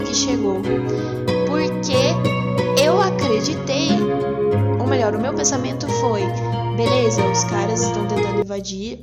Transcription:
0, 0, Header, 1, 2, 480
1, 0, Start_track
1, 0, Tempo, 647948
1, 465, Time_signature, 4, 2, 24, 8
1, 2868, Tempo, 657895
1, 6189, End_track
2, 0, Start_track
2, 0, Title_t, "Nylon-string guitar"
2, 0, Program_c, 0, 24
2, 0, Note_on_c, 0, 44, 58
2, 0, Note_on_c, 0, 61, 55
2, 0, Note_on_c, 0, 65, 38
2, 0, Note_on_c, 0, 68, 44
2, 0, Note_on_c, 0, 71, 71
2, 229, Note_off_c, 0, 68, 0
2, 232, Note_on_c, 0, 68, 41
2, 436, Note_off_c, 0, 61, 0
2, 438, Note_off_c, 0, 65, 0
2, 465, Note_off_c, 0, 44, 0
2, 468, Note_off_c, 0, 71, 0
2, 468, Note_on_c, 0, 47, 68
2, 475, Note_on_c, 0, 63, 46
2, 480, Note_on_c, 0, 66, 43
2, 483, Note_off_c, 0, 68, 0
2, 486, Note_on_c, 0, 68, 43
2, 710, Note_off_c, 0, 63, 0
2, 720, Note_on_c, 0, 63, 44
2, 942, Note_off_c, 0, 68, 0
2, 944, Note_on_c, 0, 54, 60
2, 945, Note_on_c, 0, 71, 94
2, 1176, Note_off_c, 0, 63, 0
2, 1185, Note_on_c, 0, 63, 43
2, 1413, Note_off_c, 0, 47, 0
2, 1422, Note_on_c, 0, 47, 64
2, 1424, Note_off_c, 0, 71, 0
2, 1432, Note_on_c, 0, 73, 93
2, 1654, Note_off_c, 0, 73, 0
2, 1663, Note_on_c, 0, 73, 95
2, 1895, Note_off_c, 0, 54, 0
2, 1903, Note_on_c, 0, 54, 56
2, 1905, Note_off_c, 0, 73, 0
2, 1909, Note_on_c, 0, 71, 97
2, 2138, Note_off_c, 0, 66, 0
2, 2147, Note_on_c, 0, 66, 43
2, 2357, Note_off_c, 0, 47, 0
2, 2358, Note_off_c, 0, 63, 0
2, 2358, Note_off_c, 0, 66, 0
2, 2376, Note_off_c, 0, 71, 0
2, 2379, Note_on_c, 0, 49, 61
2, 2379, Note_on_c, 0, 73, 93
2, 2385, Note_off_c, 0, 54, 0
2, 2635, Note_on_c, 0, 61, 37
2, 2875, Note_on_c, 0, 56, 58
2, 2879, Note_on_c, 0, 65, 44
2, 3099, Note_off_c, 0, 61, 0
2, 3108, Note_on_c, 0, 61, 47
2, 3336, Note_on_c, 0, 44, 57
2, 3344, Note_off_c, 0, 49, 0
2, 3582, Note_off_c, 0, 65, 0
2, 3591, Note_on_c, 0, 65, 45
2, 3833, Note_on_c, 0, 49, 54
2, 4070, Note_off_c, 0, 44, 0
2, 4076, Note_off_c, 0, 49, 0
2, 4077, Note_on_c, 0, 47, 53
2, 4288, Note_off_c, 0, 61, 0
2, 4289, Note_off_c, 0, 65, 0
2, 4291, Note_off_c, 0, 56, 0
2, 4312, Note_off_c, 0, 73, 0
2, 4314, Note_off_c, 0, 47, 0
2, 4317, Note_on_c, 0, 46, 62
2, 4336, Note_on_c, 0, 70, 86
2, 4564, Note_on_c, 0, 65, 42
2, 4801, Note_on_c, 0, 58, 55
2, 5044, Note_off_c, 0, 70, 0
2, 5047, Note_on_c, 0, 73, 94
2, 5275, Note_on_c, 0, 53, 58
2, 5278, Note_off_c, 0, 73, 0
2, 5281, Note_on_c, 0, 70, 86
2, 5514, Note_off_c, 0, 65, 0
2, 5523, Note_on_c, 0, 65, 44
2, 5744, Note_off_c, 0, 58, 0
2, 5747, Note_on_c, 0, 58, 61
2, 5993, Note_off_c, 0, 70, 0
2, 5999, Note_on_c, 0, 68, 81
2, 6189, Note_off_c, 0, 46, 0
2, 6189, Note_off_c, 0, 53, 0
2, 6189, Note_off_c, 0, 58, 0
2, 6189, Note_off_c, 0, 65, 0
2, 6189, Note_off_c, 0, 68, 0
2, 6189, End_track
0, 0, End_of_file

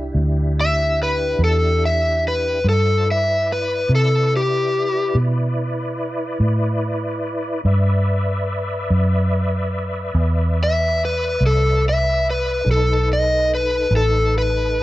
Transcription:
0, 0, Header, 1, 4, 480
1, 0, Start_track
1, 0, Tempo, 834492
1, 1521, Time_signature, 12, 3, 24, 8
1, 8526, End_track
2, 0, Start_track
2, 0, Title_t, "Electric slide guitar"
2, 0, Program_c, 0, 29
2, 349, Note_on_c, 0, 76, 92
2, 568, Note_off_c, 0, 76, 0
2, 591, Note_on_c, 0, 71, 77
2, 809, Note_off_c, 0, 71, 0
2, 830, Note_on_c, 0, 69, 80
2, 1049, Note_off_c, 0, 69, 0
2, 1067, Note_on_c, 0, 76, 77
2, 1287, Note_off_c, 0, 76, 0
2, 1311, Note_on_c, 0, 71, 90
2, 1530, Note_off_c, 0, 71, 0
2, 1548, Note_on_c, 0, 69, 91
2, 1768, Note_off_c, 0, 69, 0
2, 1792, Note_on_c, 0, 76, 72
2, 2010, Note_off_c, 0, 76, 0
2, 2027, Note_on_c, 0, 71, 71
2, 2247, Note_off_c, 0, 71, 0
2, 2273, Note_on_c, 0, 69, 83
2, 2491, Note_off_c, 0, 69, 0
2, 2511, Note_on_c, 0, 67, 93
2, 2962, Note_off_c, 0, 67, 0
2, 6117, Note_on_c, 0, 76, 107
2, 6332, Note_off_c, 0, 76, 0
2, 6356, Note_on_c, 0, 71, 80
2, 6571, Note_off_c, 0, 71, 0
2, 6594, Note_on_c, 0, 69, 82
2, 6810, Note_off_c, 0, 69, 0
2, 6841, Note_on_c, 0, 76, 96
2, 7054, Note_off_c, 0, 76, 0
2, 7077, Note_on_c, 0, 71, 90
2, 7292, Note_off_c, 0, 71, 0
2, 7312, Note_on_c, 0, 69, 85
2, 7529, Note_off_c, 0, 69, 0
2, 7553, Note_on_c, 0, 75, 88
2, 7769, Note_off_c, 0, 75, 0
2, 7792, Note_on_c, 0, 71, 88
2, 8008, Note_off_c, 0, 71, 0
2, 8032, Note_on_c, 0, 69, 87
2, 8248, Note_off_c, 0, 69, 0
2, 8273, Note_on_c, 0, 71, 88
2, 8526, Note_off_c, 0, 71, 0
2, 8526, End_track
3, 0, Start_track
3, 0, Title_t, "Tonewheel organ"
3, 0, Program_c, 1, 16
3, 0, Note_on_c, 1, 62, 68
3, 0, Note_on_c, 1, 64, 66
3, 0, Note_on_c, 1, 67, 66
3, 1494, Note_off_c, 1, 64, 0
3, 1494, Note_off_c, 1, 67, 0
3, 1496, Note_off_c, 1, 62, 0
3, 1517, Note_on_c, 1, 72, 59
3, 1519, Note_on_c, 1, 65, 60
3, 1520, Note_on_c, 1, 75, 59
3, 1759, Note_off_c, 1, 72, 0
3, 1760, Note_off_c, 1, 65, 0
3, 1760, Note_on_c, 1, 64, 67
3, 1761, Note_off_c, 1, 75, 0
3, 1761, Note_on_c, 1, 74, 62
3, 1765, Note_on_c, 1, 71, 62
3, 4378, Note_off_c, 1, 64, 0
3, 4378, Note_off_c, 1, 74, 0
3, 4380, Note_off_c, 1, 71, 0
3, 4400, Note_on_c, 1, 74, 62
3, 4402, Note_on_c, 1, 71, 63
3, 4404, Note_on_c, 1, 76, 69
3, 7256, Note_off_c, 1, 74, 0
3, 7257, Note_off_c, 1, 71, 0
3, 7258, Note_off_c, 1, 76, 0
3, 7272, Note_on_c, 1, 71, 69
3, 7273, Note_on_c, 1, 63, 66
3, 7274, Note_on_c, 1, 69, 72
3, 8526, Note_off_c, 1, 63, 0
3, 8526, Note_off_c, 1, 69, 0
3, 8526, Note_off_c, 1, 71, 0
3, 8526, End_track
4, 0, Start_track
4, 0, Title_t, "Fingered electric bass"
4, 0, Program_c, 2, 33
4, 0, Note_on_c, 2, 36, 73
4, 60, Note_off_c, 2, 36, 0
4, 84, Note_on_c, 2, 38, 84
4, 781, Note_off_c, 2, 38, 0
4, 798, Note_on_c, 2, 40, 83
4, 1498, Note_off_c, 2, 40, 0
4, 1521, Note_on_c, 2, 43, 77
4, 2220, Note_off_c, 2, 43, 0
4, 2239, Note_on_c, 2, 48, 83
4, 2939, Note_off_c, 2, 48, 0
4, 2961, Note_on_c, 2, 47, 85
4, 3660, Note_off_c, 2, 47, 0
4, 3681, Note_on_c, 2, 45, 86
4, 4379, Note_off_c, 2, 45, 0
4, 4399, Note_on_c, 2, 43, 88
4, 5099, Note_off_c, 2, 43, 0
4, 5122, Note_on_c, 2, 42, 76
4, 5820, Note_off_c, 2, 42, 0
4, 5836, Note_on_c, 2, 40, 85
4, 6536, Note_off_c, 2, 40, 0
4, 6561, Note_on_c, 2, 36, 88
4, 7258, Note_off_c, 2, 36, 0
4, 7283, Note_on_c, 2, 35, 85
4, 7979, Note_off_c, 2, 35, 0
4, 7999, Note_on_c, 2, 33, 91
4, 8526, Note_off_c, 2, 33, 0
4, 8526, End_track
0, 0, End_of_file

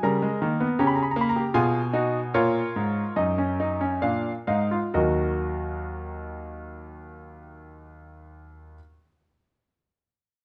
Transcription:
0, 0, Header, 1, 2, 480
1, 0, Start_track
1, 0, Key_signature, -6, "minor"
1, 0, Tempo, 766284
1, 38, Time_signature, 3, 2, 24, 8
1, 1479, Tempo, 843882
1, 2439, Tempo, 938967
1, 5709, End_track
2, 0, Start_track
2, 0, Title_t, "Grand piano"
2, 0, Program_c, 0, 0
2, 19, Note_on_c, 0, 70, 70
2, 20, Note_on_c, 0, 49, 69
2, 21, Note_on_c, 0, 55, 75
2, 24, Note_on_c, 0, 82, 71
2, 138, Note_on_c, 0, 56, 71
2, 141, Note_off_c, 0, 55, 0
2, 170, Note_off_c, 0, 49, 0
2, 258, Note_off_c, 0, 56, 0
2, 261, Note_on_c, 0, 51, 74
2, 264, Note_on_c, 0, 58, 72
2, 378, Note_on_c, 0, 59, 70
2, 380, Note_off_c, 0, 58, 0
2, 409, Note_off_c, 0, 51, 0
2, 481, Note_off_c, 0, 70, 0
2, 484, Note_off_c, 0, 82, 0
2, 495, Note_on_c, 0, 67, 73
2, 495, Note_on_c, 0, 82, 55
2, 496, Note_on_c, 0, 49, 64
2, 497, Note_off_c, 0, 59, 0
2, 497, Note_on_c, 0, 61, 77
2, 546, Note_on_c, 0, 83, 62
2, 552, Note_off_c, 0, 82, 0
2, 598, Note_on_c, 0, 82, 62
2, 604, Note_off_c, 0, 83, 0
2, 610, Note_on_c, 0, 68, 58
2, 615, Note_off_c, 0, 67, 0
2, 643, Note_on_c, 0, 83, 53
2, 647, Note_off_c, 0, 61, 0
2, 656, Note_off_c, 0, 82, 0
2, 697, Note_on_c, 0, 82, 60
2, 704, Note_off_c, 0, 83, 0
2, 728, Note_on_c, 0, 58, 84
2, 729, Note_on_c, 0, 70, 70
2, 732, Note_off_c, 0, 68, 0
2, 758, Note_off_c, 0, 82, 0
2, 759, Note_on_c, 0, 83, 61
2, 810, Note_on_c, 0, 82, 70
2, 815, Note_off_c, 0, 83, 0
2, 852, Note_off_c, 0, 70, 0
2, 853, Note_on_c, 0, 67, 65
2, 881, Note_off_c, 0, 58, 0
2, 964, Note_off_c, 0, 49, 0
2, 966, Note_on_c, 0, 65, 83
2, 967, Note_on_c, 0, 47, 78
2, 967, Note_on_c, 0, 80, 83
2, 970, Note_on_c, 0, 68, 73
2, 974, Note_off_c, 0, 82, 0
2, 975, Note_off_c, 0, 67, 0
2, 1123, Note_off_c, 0, 65, 0
2, 1126, Note_off_c, 0, 68, 0
2, 1211, Note_on_c, 0, 63, 81
2, 1214, Note_on_c, 0, 66, 71
2, 1371, Note_off_c, 0, 63, 0
2, 1373, Note_off_c, 0, 66, 0
2, 1455, Note_off_c, 0, 47, 0
2, 1455, Note_off_c, 0, 80, 0
2, 1467, Note_on_c, 0, 46, 75
2, 1468, Note_on_c, 0, 65, 82
2, 1469, Note_on_c, 0, 73, 78
2, 1470, Note_on_c, 0, 70, 79
2, 1615, Note_off_c, 0, 46, 0
2, 1706, Note_on_c, 0, 44, 73
2, 1854, Note_off_c, 0, 44, 0
2, 1928, Note_off_c, 0, 65, 0
2, 1929, Note_off_c, 0, 73, 0
2, 1935, Note_on_c, 0, 75, 69
2, 1936, Note_on_c, 0, 42, 67
2, 1936, Note_on_c, 0, 63, 70
2, 2058, Note_off_c, 0, 63, 0
2, 2059, Note_on_c, 0, 61, 63
2, 2182, Note_off_c, 0, 61, 0
2, 2183, Note_on_c, 0, 63, 75
2, 2302, Note_on_c, 0, 61, 66
2, 2306, Note_off_c, 0, 63, 0
2, 2417, Note_off_c, 0, 75, 0
2, 2418, Note_off_c, 0, 42, 0
2, 2422, Note_on_c, 0, 46, 70
2, 2422, Note_on_c, 0, 62, 67
2, 2423, Note_on_c, 0, 77, 74
2, 2429, Note_off_c, 0, 61, 0
2, 2571, Note_off_c, 0, 46, 0
2, 2571, Note_off_c, 0, 62, 0
2, 2572, Note_off_c, 0, 77, 0
2, 2656, Note_on_c, 0, 77, 66
2, 2657, Note_on_c, 0, 44, 68
2, 2658, Note_on_c, 0, 63, 73
2, 2777, Note_off_c, 0, 63, 0
2, 2778, Note_on_c, 0, 65, 64
2, 2807, Note_off_c, 0, 44, 0
2, 2807, Note_off_c, 0, 77, 0
2, 2882, Note_off_c, 0, 70, 0
2, 2894, Note_on_c, 0, 66, 62
2, 2896, Note_on_c, 0, 39, 59
2, 2896, Note_on_c, 0, 70, 58
2, 2896, Note_on_c, 0, 75, 56
2, 2898, Note_off_c, 0, 65, 0
2, 2909, Note_on_c, 0, 54, 55
2, 2912, Note_on_c, 0, 51, 54
2, 4843, Note_off_c, 0, 66, 0
2, 4845, Note_off_c, 0, 39, 0
2, 4845, Note_off_c, 0, 70, 0
2, 4845, Note_off_c, 0, 75, 0
2, 4858, Note_off_c, 0, 54, 0
2, 4861, Note_off_c, 0, 51, 0
2, 5709, End_track
0, 0, End_of_file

